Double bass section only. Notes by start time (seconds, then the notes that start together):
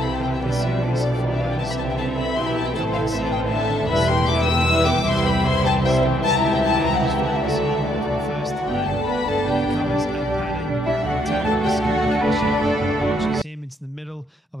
Already playing: C2
0.42 B1
1.59 C2
2.36 B1
2.74 A1
3.90 E1
5.05 C2
6.23 C#2
7.44 D2
8.68 G1
8.87 G1
9.06 G1
9.26 G1
9.46 G1
9.66 G1
9.85 B1
10.05 B1
10.25 B1
10.45 B1
10.65 B1
10.85 B1
11.04 D2
11.24 D2
11.44 D2
11.64 D2
11.83 D2
12.03 D2
12.23 F#1
12.42 F#1
12.61 F#1
12.81 F#1
13.00 F#1
13.20 F#1
13.38 F1